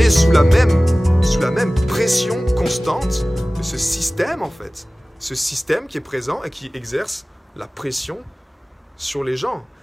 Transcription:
0.00 0.10 C#2 loud
0.00 0.33 G#2 medium
0.00 0.15 E3 medium
0.00 0.57 G#3 medium
0.00 1.88 E4 loud
0.00 0.53 G#4 medium
0.00 0.16 B4 loud
0.06 closed hi-hat soft
0.15 0.34 C#2 medium
0.15 0.57 E3 loud
0.15 0.50 B4 loud
0.15 closed hi-hat soft
0.15 mid tom medium
0.15 shaker medium
0.24 closed hi-hat medium
0.33 0.96 E2 medium
0.33 0.57 G#2 medium
0.33 shaker medium
0.51 0.86 B2 medium
0.51 kick loud
0.51 closed hi-hat medium
0.51 shaker medium
0.69 1.58 F#3 loud
0.69 closed hi-hat medium
0.69 shaker soft
0.87 1.22 B2 medium
0.87 shaker medium
1.05 1.24 E2 loud
1.05 4.16 B3 medium
1.05 shaker medium
1.22 1.35 E1 loud
1.22 1.93 B2 medium
1.22 1.57 A4 medium
1.22 closed hi-hat medium
1.22 shaker medium
1.40 closed hi-hat medium
1.40 shaker soft
1.59 3.01 F#3 medium
1.59 shaker medium
1.76 kick loud
1.76 closed hi-hat soft
1.76 mid tom soft
1.76 shaker medium
1.82 mid tom medium
1.88 mid tom medium
1.94 2.29 B2 medium
1.94 2.28 B4 loud
1.94 closed hi-hat medium
1.94 shaker medium
2.12 4.56 F#4 loud
2.12 closed hi-hat medium
2.12 shaker soft
2.30 3.18 B2 medium
2.30 shaker medium
2.47 2.60 B1 medium
2.47 kick medium
2.47 shaker soft
2.65 snare medium
2.65 closed hi-hat medium
2.65 shaker medium
2.83 closed hi-hat medium
2.83 shaker soft
3.01 3.82 A1 medium
3.01 3.42 F#3 loud
3.01 3.36 A4 medium
3.01 shaker medium
3.19 3.42 B2 medium
3.19 shaker soft
3.36 3.72 A2 medium
3.36 closed hi-hat medium
3.36 shaker medium
3.55 4.44 E3 loud
3.55 closed hi-hat medium
3.55 shaker soft
3.73 4.07 A2 medium
3.73 4.07 B4 loud
3.73 shaker medium
3.80 shaker medium
3.86 shaker medium
3.90 4.10 A1 loud
3.90 7.24 A3 medium
3.90 closed hi-hat medium
3.90 shaker medium
4.08 4.21 A2 loud
4.08 4.79 A2 medium
4.08 closed hi-hat medium
4.08 shaker medium
4.26 closed hi-hat medium
4.26 shaker soft
4.44 5.21 E3 medium
4.44 snare medium
4.44 shaker medium
4.62 kick loud
4.62 closed hi-hat medium
4.62 mid tom medium
4.62 shaker soft
4.80 5.21 A2 medium
4.80 5.14 A4 medium
4.80 kick medium
4.80 closed hi-hat medium
4.80 shaker medium
4.98 7.59 E4 loud
4.98 mid tom medium
4.98 shaker soft
5.04 closed hi-hat medium
5.04 shaker soft
5.10 shaker soft
5.16 5.79 A1 medium
5.16 5.86 C#3 medium
5.16 kick loud
5.16 shaker soft
5.16 shaker medium
5.22 shaker soft
5.22 shaker medium
5.28 shaker soft
5.34 closed hi-hat medium
5.34 shaker soft
5.51 5.85 B4 loud
5.51 snare medium
5.51 closed hi-hat medium
5.51 shaker medium
5.69 shaker soft
5.87 6.00 E2 medium
5.87 6.10 C#3 loud
5.87 mid tom medium
5.87 shaker medium
6.04 6.28 A2 medium
6.04 closed hi-hat soft
6.04 shaker soft

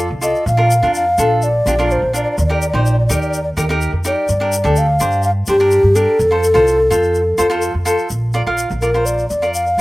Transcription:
0.11 0.32 C2 medium
0.21 0.44 F4 medium
0.21 0.44 A4 medium
0.21 0.44 D5 medium
0.21 0.45 D#5 medium
0.21 shaker medium
0.35 shaker soft
0.46 0.79 A#1 loud
0.46 0.91 F5 loud
0.46 shaker medium
0.57 0.72 D4 medium
0.57 0.73 F4 medium
0.57 0.73 A#4 medium
0.71 shaker medium
0.83 1.15 F2 medium
0.83 1.04 D4 medium
0.83 1.04 F4 medium
0.83 1.04 A#4 medium
0.83 shaker soft
0.94 1.45 F5 medium
0.94 shaker medium
1.18 1.61 A#1 medium
1.18 1.47 D4 medium
1.18 1.47 F4 medium
1.18 1.47 A4 medium
1.18 shaker medium
1.42 1.93 D5 loud
1.42 shaker medium
1.66 1.98 A#1 medium
1.66 1.74 D4 medium
1.66 1.74 F4 medium
1.66 1.74 G4 medium
1.66 shaker medium
1.79 2.00 D4 medium
1.79 2.00 F4 medium
1.79 2.00 A#4 medium
1.79 shaker soft
1.91 2.15 C5 medium
1.91 shaker medium
2.02 2.23 A#1 medium
2.13 2.35 D4 medium
2.13 2.35 F4 medium
2.13 2.36 A#4 medium
2.13 2.22 D5 medium
2.13 shaker medium
2.24 2.30 D5 medium
2.32 2.37 D5 medium
2.38 2.70 D#2 medium
2.38 2.45 D5 medium
2.38 shaker medium
2.46 2.64 D#4 medium
2.46 2.52 D5 medium
2.50 2.64 G4 medium
2.50 2.64 A#4 medium
2.50 2.59 D5 medium
2.61 2.67 D5 medium
2.61 shaker medium
2.70 3.06 A#1 medium
2.70 2.95 D#4 medium
2.70 2.75 D5 soft
2.74 2.95 G4 medium
2.74 2.96 C5 medium
2.74 2.82 D5 medium
2.84 2.90 D5 soft
2.84 shaker medium
2.92 2.98 D5 medium
2.99 3.05 D5 medium
3.06 3.52 D#2 medium
3.06 3.38 D#4 medium
3.06 3.38 G4 medium
3.06 3.12 D5 medium
3.06 shaker medium
3.10 3.39 A#4 medium
3.10 3.20 D5 medium
3.22 3.28 D5 medium
3.22 shaker soft
3.28 3.35 D5 medium
3.34 3.42 D5 medium
3.34 shaker medium
3.44 3.50 D5 medium
3.57 3.89 D#2 medium
3.57 3.64 D#4 medium
3.57 3.64 G4 medium
3.57 3.65 A#4 medium
3.57 shaker medium
3.69 3.91 D#4 medium
3.69 3.91 G4 medium
3.69 3.91 A#4 medium
3.69 shaker soft
3.81 shaker medium
3.93 4.14 F2 medium
4.04 4.26 D#4 medium
4.04 4.26 G4 medium
4.04 4.27 A#4 medium
4.04 4.79 D5 medium
4.04 shaker medium
4.28 4.61 G2 medium
4.28 shaker medium
4.40 4.55 D4 medium
4.40 4.55 G4 medium
4.40 4.55 A#4 medium
4.52 shaker medium
4.64 4.97 D2 medium
4.64 4.86 D4 medium
4.64 4.86 G4 medium
4.64 4.86 A4 medium
4.64 shaker soft
4.76 5.24 F5 medium
4.76 shaker medium
5.00 5.43 G2 medium
5.00 5.29 D4 medium
5.00 5.29 G4 medium
5.00 5.29 C5 medium
5.00 shaker loud
5.12 shaker soft
5.23 5.31 F5 loud
5.23 shaker medium
5.47 5.80 G2 medium
5.47 5.55 D4 medium
5.47 5.55 G4 medium
5.47 5.97 G4 loud
5.47 5.56 C5 medium
5.47 shaker medium
5.59 5.81 D4 medium
5.59 5.81 G4 medium
5.59 5.82 A#4 medium
5.59 shaker soft
5.71 shaker medium
5.83 6.05 G2 medium
5.95 6.17 D4 medium
5.95 6.17 G4 medium
5.95 7.63 A4 loud
5.95 6.17 A#4 medium
5.95 shaker medium
6.19 6.52 F2 loud
6.19 shaker medium
6.31 6.45 F4 medium
6.31 6.46 A4 medium
6.31 6.46 C5 medium
6.44 shaker loud
6.54 6.87 C2 medium
6.54 6.76 F4 medium
6.54 6.76 A4 medium
6.54 6.77 C5 medium
6.54 shaker soft
6.67 shaker medium
6.90 7.34 F2 loud
6.90 7.19 F4 medium
6.90 7.20 A4 medium
6.90 7.20 C5 medium
6.90 shaker medium
7.03 shaker soft
7.15 shaker medium
7.38 7.71 F2 medium
7.38 7.46 F4 medium
7.38 7.46 A4 medium
7.38 7.46 C5 medium
7.38 shaker medium
7.50 7.72 F4 medium
7.50 7.72 A4 medium
7.50 7.72 C5 loud
7.50 shaker soft
7.62 shaker medium
7.74 7.96 F2 medium
7.85 8.07 F4 medium
7.85 8.08 A4 medium
7.85 8.08 C5 medium
7.85 shaker medium
7.98 shaker soft
8.10 8.43 A#1 medium
8.10 shaker medium
8.33 8.41 F4 medium
8.33 8.42 A#4 medium
8.33 8.42 D5 medium
8.33 shaker medium
8.46 8.68 A#1 medium
8.46 8.68 F4 medium
8.46 8.68 A#4 medium
8.46 8.68 F5 medium
8.58 shaker medium
8.70 9.24 A#1 medium
8.70 shaker soft
8.81 8.89 F4 medium
8.81 9.07 A#4 medium
8.81 8.90 A#4 medium
8.81 8.90 D5 medium
8.81 shaker medium
8.94 9.23 F4 medium
8.94 9.23 A#4 medium
8.94 9.23 C5 medium
8.94 shaker soft
9.06 9.28 D5 medium
9.06 shaker medium
9.18 shaker soft
9.29 9.79 F2 medium
9.29 9.52 D5 medium
9.29 shaker medium
9.42 9.64 F4 medium
9.42 9.64 A#4 medium
9.42 9.64 D5 medium
9.42 shaker soft
9.54 9.81 F5 loud
9.54 shaker medium
9.67 shaker soft
9.78 9.81 A#1 medium

